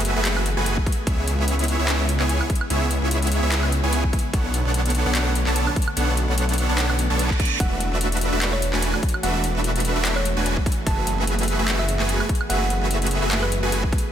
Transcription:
Already playing: F#1 E3 A3 B3 F#4 G#4 B4 E5
0.00 closed hi-hat
0.05 closed hi-hat
0.16 F#1 A3 F#4 G#4 B4 E5
0.25 clap, closed hi-hat
0.37 high woodblock
0.46 closed hi-hat
0.57 F#1 A3 F#4 G#4 B4 G#5
0.66 closed hi-hat
0.77 kick
0.86 kick, closed hi-hat
0.92 closed hi-hat
1.06 C#2 C#3 G#3 B3 E4 G#4 C#5 E5, kick, closed hi-hat
1.27 closed hi-hat
1.38 C#2 B3 E4 G#4 C#5 E5
1.48 closed hi-hat
1.59 closed hi-hat
1.64 closed hi-hat
1.68 closed hi-hat
1.79 C#2 B3 E4 G#4 C#5 E5
1.88 clap, closed hi-hat
2.09 closed hi-hat
2.20 C#2 B3 E4 G#4 C#5 G#5, clap
2.29 closed hi-hat
2.41 high woodblock
2.50 kick, closed hi-hat
2.55 closed hi-hat
2.61 high woodblock
2.70 C#2 B3 E4 G#4 C#5 E5, closed hi-hat
2.91 closed hi-hat
3.02 C#2 B3 E4 G#4 C#5 E5
3.11 closed hi-hat
3.22 closed hi-hat
3.27 closed hi-hat
3.32 closed hi-hat
3.43 C#2 B3 E4 G#4 C#5 E5
3.52 clap, closed hi-hat
3.63 high woodblock
3.72 closed hi-hat
3.83 C#2 B3 E4 G#4 C#5 G#5
3.93 closed hi-hat
4.04 kick
4.13 kick, closed hi-hat
4.19 closed hi-hat
4.33 B1 D3 A3 B3 D4 A4 C#5 F#5, kick, closed hi-hat
4.54 closed hi-hat
4.65 B1 B3 D4 A4 C#5 F#5
4.74 closed hi-hat
4.86 closed hi-hat
4.90 closed hi-hat
4.95 closed hi-hat
5.06 B1 B3 D4 A4 C#5 F#5
5.15 clap, closed hi-hat
5.35 closed hi-hat
5.47 B1 B3 D4 A4 C#5 A5, clap
5.56 closed hi-hat
5.67 high woodblock
5.76 kick, closed hi-hat
5.82 closed hi-hat
5.88 high woodblock
5.97 B1 B3 D4 A4 C#5 F#5, closed hi-hat
6.17 closed hi-hat
6.28 B1 B3 D4 A4 C#5 F#5
6.38 closed hi-hat
6.49 closed hi-hat
6.54 closed hi-hat
6.58 closed hi-hat
6.69 B1 B3 D4 A4 C#5 F#5
6.78 clap, closed hi-hat, reverse cymbal
6.90 high woodblock
6.99 closed hi-hat
7.10 B1 B3 D4 A4 C#5 A5
7.19 closed hi-hat
7.30 kick, clap
7.40 kick, closed hi-hat
7.45 closed hi-hat
7.60 E1 E3 A3 D4 F#4 B4 E5 F#5, kick, closed hi-hat
7.80 closed hi-hat
7.92 E1 A3 D4 F#4 B4 E5
8.01 closed hi-hat
8.12 closed hi-hat
8.17 closed hi-hat
8.21 closed hi-hat
8.32 E1 A3 D4 F#4 B4 E5
8.42 clap, closed hi-hat
8.53 C#5
8.62 closed hi-hat
8.73 E1 A3 D4 F#4 B4 G#5, clap
8.82 closed hi-hat
8.94 high woodblock
9.03 kick, closed hi-hat
9.09 closed hi-hat
9.14 high woodblock
9.23 E1 A3 D4 F#4 B4 E5 F#5, closed hi-hat
9.44 closed hi-hat
9.55 E1 A3 D4 F#4 B4 E5
9.64 closed hi-hat
9.76 closed hi-hat
9.80 closed hi-hat
9.85 closed hi-hat
9.96 E1 A3 D4 F#4 B4 E5
10.05 clap, closed hi-hat
10.16 C#5, high woodblock
10.25 closed hi-hat
10.37 E1 A3 D4 F#4 B4 G#5
10.46 closed hi-hat
10.57 kick
10.66 B3 G#4, kick, closed hi-hat
10.72 closed hi-hat
10.86 F#1 A3 F#4 G#4 B4 E5 A5, kick, closed hi-hat
11.07 closed hi-hat
11.18 F#1 A3 F#4 G#4 B4 E5
11.27 closed hi-hat
11.39 closed hi-hat
11.43 closed hi-hat
11.48 closed hi-hat
11.59 F#1 A3 F#4 G#4 B4 E5
11.68 clap, closed hi-hat
11.79 E5
11.89 closed hi-hat
12.00 F#1 A3 F#4 G#4 B4 G#5, clap
12.09 closed hi-hat
12.20 high woodblock
12.29 kick, closed hi-hat
12.35 closed hi-hat
12.41 high woodblock
12.50 F#1 A3 F#4 G#4 B4 E5 F#5, closed hi-hat
12.70 closed hi-hat
12.81 F#1 A3 F#4 G#4 B4 E5
12.91 closed hi-hat
13.02 closed hi-hat
13.07 closed hi-hat
13.11 closed hi-hat
13.22 F#1 A3 F#4 G#4 B4 E5
13.31 clap, closed hi-hat
13.42 B4, high woodblock
13.52 closed hi-hat
13.63 F#1 A3 F#4 G#4 B4 G#5
13.72 closed hi-hat
13.83 kick
13.93 kick, closed hi-hat
13.98 closed hi-hat

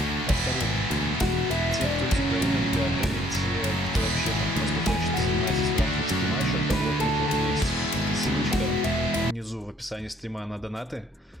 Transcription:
Already playing: D3 A3 D4 F#4
0.00 D2
0.28 E1 E2 B2 E3 G#3 B3 E4, kick, crash
0.32 E3
0.60 G#1, ride
0.90 D2, ride
1.20 E1 F#4 F#5, kick, snare, ride
1.50 E1 E3 G#3 B3 E4 E5, ride
1.81 E1 D5, ride
1.85 D4
2.11 F#1 F#2 C#3 F#3 A3 C#4 F#4, kick, ride
2.16 C#4 C#5
2.41 A1, ride
2.72 E1, ride
3.03 F#1, kick, snare, ride
3.33 F#1 F#3 A3 C#4 F#4, ride
3.63 F#1, ride
3.94 E1 E2 B2 E3 G#3 B3 E4, kick, crash
3.98 G#4
4.25 G#1, ride
4.56 D2, ride
4.86 E1 G#4 G#5, kick, snare, ride
5.14 E1 E3 F#5, ride
5.18 G#3 B3 E4 F#4
5.46 C#2 F#4 F#5, ride
5.77 D2 D3 A3 D4 F#4, kick, ride
5.82 D4
6.09 F#2, ride
6.40 B1, ride
6.69 D2 B4 B5, kick, snare, ride
7.00 D2 D3 A3 D4 A4 A5, ride
7.04 F#4
7.28 A4 A5, ride
7.33 D2
7.59 E1 E2 B2 E3, kick, crash
7.64 E3 G#3 B3 E4
7.92 G#1, ride
8.23 D2, ride
8.52 E1 F#4 F#5, kick, snare, ride
8.83 E1 E3 G#3 B3 E4 E5, ride
9.14 E1 E4 E5, ride

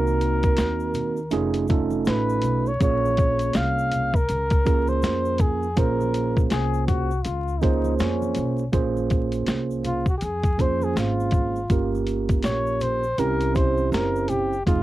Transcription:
Already playing: C2 A#3 C4 D#4 F#4 A#4
0.07 high conga, shaker
0.21 closed hi-hat, shaker
0.43 kick, closed hi-hat, shaker
0.57 D#2, snare, closed hi-hat, shaker
0.80 shaker
0.94 closed hi-hat, low conga, shaker
1.17 shaker
1.31 F1 A3 C#4 D#4 F4 G#4, closed hi-hat, high conga, shaker
1.54 closed hi-hat, shaker
1.68 A3 C#4 D#4 F4 A4, kick, closed hi-hat, shaker
1.90 high conga, shaker
2.05 A1 B4, snare, closed hi-hat, shaker
2.29 shaker
2.42 B1, closed hi-hat, low conga, shaker
2.66 C#5, shaker
2.80 A#1 A#3 C#4 F4 G#4 C#5, kick, closed hi-hat, shaker
3.05 high conga, shaker
3.17 kick, closed hi-hat, shaker
3.39 closed hi-hat, shaker
3.53 C2 F5, snare, closed hi-hat, shaker
3.79 shaker
3.91 closed hi-hat, low conga, shaker
4.14 A#4, kick, shaker
4.29 C#2, closed hi-hat, high conga, shaker
4.50 kick, closed hi-hat, shaker
4.65 A#3 C#4 F4 G#4 A#4, kick, closed hi-hat, shaker
4.87 C5, high conga, shaker
5.02 F2, snare, closed hi-hat, shaker
5.25 shaker
5.38 G#4, kick, closed hi-hat, low conga, shaker
5.63 shaker
5.76 A#1 A#3 C#4 F4 G#4 A#4 C5, kick, closed hi-hat, shaker
6.01 high conga, shaker
6.14 closed hi-hat, shaker
6.37 kick, shaker
6.50 C2 G#4, snare, closed hi-hat, shaker
6.74 shaker
6.87 F#4, kick, closed hi-hat, low conga, shaker
7.11 shaker
7.24 C#2 F4, closed hi-hat, high conga, shaker
7.48 shaker
7.60 A#3 C#4 D#4 F4 G#4 C5, kick, closed hi-hat, shaker
7.84 high conga, shaker
7.98 F2 C#4, snare, closed hi-hat, shaker
8.22 high conga, shaker
8.35 B1, closed hi-hat, high conga, low conga, shaker
8.58 shaker
8.72 A#1 A#3 C#4 F4 G#4 C5, kick, closed hi-hat, shaker
8.97 high conga, shaker
9.10 kick, closed hi-hat, shaker
9.32 closed hi-hat, shaker
9.46 C2, snare, closed hi-hat, shaker
9.71 shaker
9.84 F4, closed hi-hat, low conga, shaker
10.06 F#4, kick, shaker
10.18 G4, closed hi-hat, high conga, shaker
10.22 F2 G#4
10.43 kick, closed hi-hat, shaker
10.58 A#3 C#4 F4 G#4 C5, kick, closed hi-hat, low conga, shaker
10.81 G#4, high conga, shaker
10.96 G#1 F4, snare, closed hi-hat, shaker
11.20 shaker
11.31 kick, closed hi-hat, low conga, shaker
11.56 shaker
11.70 G1 A#3 C#4 F4 G4 A#4, kick, closed hi-hat, shaker
11.95 high conga, shaker
12.07 closed hi-hat, shaker
12.29 kick, closed hi-hat, shaker
12.43 A#1 C#5, snare, closed hi-hat, shaker
12.67 shaker
12.81 C5, closed hi-hat, low conga, shaker
13.03 shaker
13.18 C2 C4 C#4 E4 G4 A#4, closed hi-hat, high conga, shaker
13.41 closed hi-hat, shaker
13.54 C4 C#4 E4 G4 C5, kick, closed hi-hat, low conga, shaker
13.77 high conga, shaker
13.92 F#1 A#4, snare, closed hi-hat, shaker
14.16 shaker
14.28 G4, closed hi-hat, low conga, shaker
14.53 shaker
14.66 F1 G#3 C4 D#4 F4 G#4, kick, closed hi-hat, shaker

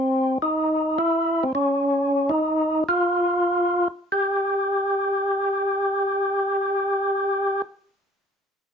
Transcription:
Already playing: C4
0.42 D#4
0.99 E4
1.43 C4
1.55 C#4
2.29 D#4
2.89 F4
4.12 G4

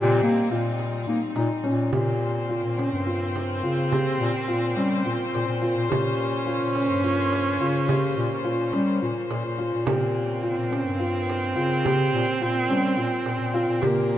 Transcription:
Already playing: A#2 G3 C4 D#4 G4
0.23 A#3
0.51 A#2 F4, frame drum
0.79 frame drum
1.07 A#3 D#4
1.36 A#2 D#4, frame drum
1.64 A#2 C#4, frame drum
1.92 A#2 C#3 A#3 C4 G4 C5, frame drum
2.50 F4
2.64 A#2
2.78 C#4, frame drum
2.92 G2
3.06 F4, frame drum
3.36 frame drum
3.63 C#3 F4
3.92 G4, frame drum
4.19 A#2
4.48 A#2 F4
4.76 G3 C#4, frame drum
5.05 A#2 F4, frame drum
5.34 A#2, frame drum
5.47 A#2
5.62 F4
5.76 A#2
5.89 A#2 C#4 G4, frame drum
6.47 F4
6.62 A#2
6.75 C#4, frame drum
6.89 G2
7.04 F4, frame drum
7.32 frame drum
7.60 C#3 F4
7.88 G4, frame drum
8.17 A#2
8.44 A#2 F4
8.73 G3 C#4, frame drum
9.02 A#2 F4, frame drum
9.30 A#2, frame drum
9.45 A#2
9.58 F4
9.73 A#2
9.86 A#2 C4 G4, frame drum
10.43 F4
10.58 A#2
10.71 C#4, frame drum
10.86 G2
10.99 F4, frame drum
11.30 frame drum
11.56 C#3 F4
11.84 G4, frame drum
12.13 A#2
12.41 A#2 F4
12.69 G3 C#4, frame drum
12.97 A#2 F4, frame drum
13.26 A#2, frame drum
13.40 A#2
13.54 F4
13.68 A#2
13.82 A#2 A#3 G4, frame drum

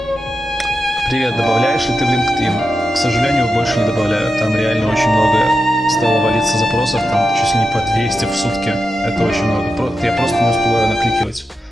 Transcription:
Already playing: E2 B3 E4 G4 B4 C#5
0.19 G#5
1.31 A#1 C4
1.37 D4 F4
1.42 D5 G5
2.44 F2 A3
2.50 D#4 G4
2.57 D5 F5
3.59 C2 A#3
3.65 D#4 G4
3.71 D5 D#5
4.79 C2 A#3
4.84 D#4 G4
4.90 D5 A#5
5.91 G1 A#3
5.97 F4 A4
6.03 D5 A5
6.97 A#1 F5
7.03 C4 F4
7.09 A4 D5
7.14 G5
8.07 G2 D4
8.13 G4 A#4
8.19 D5 F5
9.16 F2 D4
9.21 G4 A4
9.27 D5 D#5
10.00 F5
10.18 A#1 A5
10.24 A3 F4
10.30 A#4 D5
10.35 G5

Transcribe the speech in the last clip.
Привет, добавляешь ли ты в LinkedIn? К сожалению, больше не добавляю. Там реально очень много стало валиться запросов, там чуть ли не по 200 в сутки. Это очень много. Я просто не успеваю накликивать.